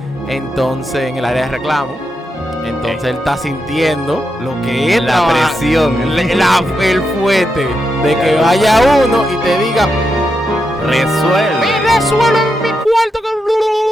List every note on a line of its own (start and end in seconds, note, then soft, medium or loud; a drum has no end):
0.00 2.26 C#3 medium
0.00 0.07 C#3 medium
0.00 2.28 F3 soft
0.00 2.35 F4 soft
0.00 0.14 G#4 soft
0.00 2.35 C#5 soft
0.05 2.31 C#4 soft
0.10 2.33 G#4 medium
0.15 0.45 C#2 medium
0.15 0.46 C#2 medium
0.15 0.85 F3 medium
0.15 0.86 G#4 medium
0.15 0.85 G#5 medium
0.15 0.85 C#6 medium
0.15 tam-tam medium
0.51 0.65 C#3 medium
0.51 0.65 F3 medium
0.51 0.60 C#4 medium
0.51 0.66 C#4 medium
0.51 0.59 F4 medium
0.51 0.65 F4 medium
0.51 0.87 C#5 medium
0.88 1.01 C#3 medium
0.88 1.01 F3 medium
0.88 1.96 F3 medium
0.88 0.97 C#4 medium
0.88 1.02 C#4 medium
0.88 0.97 F4 medium
0.88 1.02 F4 soft
0.88 1.97 G#4 medium
0.88 1.61 F5 medium
0.88 1.24 C#6 medium
0.88 1.97 C#6 medium
1.24 1.54 C#2 medium
1.24 1.97 A#5 loud
1.60 1.74 C#3 medium
1.60 1.74 F3 soft
1.60 1.74 C#4 medium
1.60 1.68 C#4 medium
1.60 1.68 F4 medium
1.60 1.74 F4 medium
1.60 1.98 C#5 medium
1.98 2.11 C#3 medium
1.98 2.11 F3 medium
1.98 2.36 F3 medium
1.98 2.06 C#4 medium
1.98 2.11 C#4 medium
1.98 2.06 F4 medium
1.98 2.12 F4 medium
1.98 2.33 G#4 medium
1.98 2.69 F5 medium
1.98 2.34 G#5 medium
1.98 2.33 C#6 medium
2.16 3.34 D#3 medium
2.20 3.36 F#3 soft
2.25 3.38 C4 medium
2.29 3.41 C5 medium
2.34 2.63 D#2 medium
2.34 2.84 D#3 medium
2.34 3.06 F#3 medium
2.34 3.05 C5 medium
2.34 2.88 F#5 loud
2.34 3.05 D#6 medium
2.68 2.82 D#3 medium
2.68 2.82 F#3 medium
2.68 2.83 C4 medium
2.68 2.77 C4 medium
2.68 2.83 D#4 medium
2.68 2.78 D#4 medium
2.68 3.07 C5 medium
2.88 3.07 F5 medium
3.06 3.19 D#3 medium
3.06 3.19 F#3 medium
3.06 3.43 F#3 medium
3.06 3.15 C4 medium
3.06 3.19 C4 medium
3.06 3.14 D#4 medium
3.06 3.19 D#4 medium
3.06 3.42 A#4 medium
3.06 3.44 C5 medium
3.06 3.41 F#5 medium
3.06 3.43 D#6 medium
3.24 4.42 F2 medium
3.28 4.35 F3 medium
3.33 4.40 C#4 medium
3.38 3.70 F2 medium
3.38 4.49 G#4 medium
3.38 4.49 G#5 loud
3.42 3.71 F1 medium
3.42 4.49 F3 medium
3.42 3.76 G#4 medium
3.42 4.49 G#4 medium
3.42 4.49 C#6 medium
3.76 3.89 C#3 medium
3.76 3.89 F3 medium
3.76 3.84 C#4 medium
3.76 3.90 C#4 medium
3.76 3.85 G#4 medium
3.76 3.90 G#4 medium
3.76 4.14 C#5 medium
4.13 4.26 C#3 medium
4.13 4.26 F3 medium
4.13 4.22 C#4 medium
4.13 4.27 C#4 medium
4.13 4.21 G#4 medium
4.13 4.27 G#4 medium
4.13 4.50 C5 medium
4.32 6.56 A#2 medium
4.36 6.58 F3 medium
4.41 6.60 C#4 medium
4.46 4.79 A#2 medium
4.46 6.63 A#4 medium
4.46 4.84 A#4 medium
4.50 4.79 A#1 medium
4.50 5.21 F3 medium
4.50 5.21 A#4 medium
4.50 5.21 F5 loud
4.50 5.21 C#6 medium
4.85 4.98 C#3 medium
4.85 4.99 F3 medium
4.85 4.93 C#4 medium
4.85 4.99 C#4 medium
4.85 4.93 A#4 medium
4.85 4.99 A#4 medium
4.85 5.22 C#5 medium
5.21 5.34 C#3 medium
5.21 6.26 F3 medium
5.21 5.34 F3 medium
5.21 5.30 C#4 medium
5.21 5.36 C#4 medium
5.21 6.27 A#4 medium
5.21 5.91 A#4 medium
5.21 5.30 A#4 medium
5.21 5.36 A#4 medium
5.21 5.57 A#5 loud
5.21 6.26 C#6 medium
5.57 5.86 A#1 medium
5.57 5.86 A#2 medium
5.57 6.29 F#5 loud
5.92 6.06 C#3 medium
5.92 6.05 F3 medium
5.92 6.01 C#4 medium
5.92 6.06 C#4 medium
5.92 6.00 A#4 medium
5.92 6.06 A#4 medium
5.92 6.29 D#5 medium
6.29 6.41 C#3 medium
6.29 6.41 F3 medium
6.29 6.65 F3 medium
6.29 6.37 C#4 medium
6.29 6.42 C#4 medium
6.29 6.65 A#4 medium
6.29 6.37 A#4 medium
6.29 6.42 A#4 medium
6.29 6.63 C#5 medium
6.29 6.64 F5 loud
6.29 6.62 C#6 medium
6.45 7.60 C3 medium
6.50 7.62 A3 medium
6.54 7.64 D#4 medium
6.59 7.66 A4 medium
6.59 7.15 D#5 loud
6.63 6.92 C2 loud
6.63 6.92 C3 medium
6.63 7.09 A3 medium
6.63 7.09 A4 medium
6.63 6.97 C5 loud
6.63 7.08 D#6 medium
6.97 7.10 D#3 medium
6.97 7.10 A3 medium
6.97 7.06 A3 medium
6.97 7.12 C4 medium
6.97 7.06 A4 medium
6.97 7.12 A4 medium
6.97 7.66 C5 loud
7.15 7.33 D5 loud
7.32 7.45 D#3 medium
7.32 7.45 A3 medium
7.32 7.68 A3 medium
7.32 7.42 A3 medium
7.32 7.46 C4 medium
7.32 7.46 A4 medium
7.32 7.42 A4 medium
7.32 7.69 A4 medium
7.32 7.67 D#5 loud
7.32 7.69 D#6 medium
7.49 8.53 C#3 medium
7.53 8.57 C#4 medium
7.58 8.68 A#4 medium
7.67 7.96 C#2 loud
7.67 7.96 C#3 loud
7.67 8.71 F3 loud
7.67 8.02 A#4 loud
7.67 8.71 A#4 medium
7.67 8.72 F5 loud
7.67 8.70 C#6 medium
8.01 8.15 C#3 medium
8.01 8.14 A#3 medium
8.01 8.10 A#3 medium
8.01 8.15 C#4 medium
8.01 8.15 F4 medium
8.01 8.11 F4 medium
8.01 8.38 C#5 loud
8.37 8.50 C#3 medium
8.37 8.50 A#3 medium
8.37 8.46 A#3 medium
8.37 8.51 C#4 medium
8.37 8.46 F4 medium
8.37 8.51 F4 medium
8.37 8.71 A#4 medium
8.54 9.68 C#3 medium
8.58 9.70 C#4 medium
8.63 9.65 F4 medium
8.67 9.70 G#4 medium
8.67 9.41 G#4 loud
8.67 9.40 G#5 loud
8.67 9.40 C#6 medium
8.72 9.00 C#2 loud
8.72 9.00 C#3 loud
8.72 9.41 F3 loud
8.72 9.41 G#4 loud
9.05 9.19 C#3 medium
9.05 9.19 G#3 medium
9.05 9.15 G#3 medium
9.05 9.20 C#4 medium
9.05 9.14 F4 medium
9.05 9.20 F4 medium
9.41 9.54 C#3 medium
9.41 9.74 F3 medium
9.41 9.54 G#3 medium
9.41 9.50 G#3 medium
9.41 9.55 C#4 medium
9.41 9.50 F4 medium
9.41 9.55 F4 medium
9.41 9.75 G#4 loud
9.41 9.75 F5 loud
9.41 9.76 C#6 loud
9.41 9.75 C#6 loud
9.58 10.73 D3 medium
9.62 10.76 B3 medium
9.66 10.78 F4 medium
9.71 10.45 F3 loud
9.71 10.80 G#4 medium
9.71 10.46 A#5 loud
9.71 10.46 D6 medium
9.75 10.04 D2 loud
9.75 10.04 D3 loud
9.75 10.45 G#4 loud
9.75 10.10 D5 loud
10.10 10.23 D3 medium
10.10 10.18 G#3 medium
10.10 10.23 G#3 medium
10.10 10.24 B3 medium
10.10 10.18 F4 medium
10.10 10.24 F4 medium
10.10 10.46 A#4 loud
10.46 10.59 D3 medium
10.46 10.82 F3 medium
10.46 10.59 G#3 medium
10.46 10.55 G#3 medium
10.46 10.59 B3 medium
10.46 10.55 F4 medium
10.46 10.59 F4 medium
10.46 10.80 G#4 medium
10.46 10.81 B4 medium
10.46 10.81 G#5 loud
10.46 10.82 D6 loud
10.63 11.80 D#3 medium
10.67 11.73 A#3 medium
10.72 11.77 D#4 medium
10.76 11.52 G3 loud
10.76 11.82 G4 medium
10.80 11.10 D#2 loud
10.80 11.10 D#3 loud
10.80 11.31 D#3 loud
10.80 11.16 G4 loud
10.80 11.51 A#4 loud
10.80 11.51 A#5 loud
10.80 11.53 D#6 medium
11.16 11.29 D#3 medium
11.16 11.29 G3 medium
11.16 11.24 G3 medium
11.16 11.30 A#3 medium
11.16 11.24 D#4 medium
11.16 11.30 D#4 medium
11.16 11.87 G5 loud
11.52 11.65 D#3 medium
11.52 11.86 G3 medium
11.52 11.66 G3 medium
11.52 11.61 G3 medium
11.52 11.66 A#3 medium
11.52 11.65 D#4 medium
11.52 11.62 D#4 medium
11.52 11.86 A#4 medium
11.52 11.87 D#6 medium
11.52 11.88 D#6 loud
11.69 12.85 C#3 medium
11.74 12.85 A#3 medium
11.78 12.83 D#4 medium
11.83 12.16 C#3 loud
11.83 12.85 G4 medium
11.83 12.58 A#4 medium
11.83 12.21 F5 loud
11.87 12.16 C#2 loud
11.87 12.58 G3 loud
11.87 12.58 C6 loud
11.87 12.58 D#6 medium
12.22 12.36 D#3 medium
12.22 12.30 G3 medium
12.22 12.36 G3 medium
12.22 12.36 A#3 medium
12.22 12.30 D#4 medium
12.22 12.37 D#4 medium
12.22 12.59 D#5 loud
12.59 12.72 D#3 medium
12.59 12.85 G3 medium
12.59 12.72 G3 medium
12.59 12.67 G3 medium
12.59 12.72 A#3 medium
12.59 12.67 D#4 medium
12.59 12.73 D#4 medium
12.59 12.85 A#4 medium
12.59 12.85 C#5 loud
12.59 12.85 A#5 loud
12.59 12.85 D#6 medium
12.75 12.85 C3 medium
12.80 12.85 C4 medium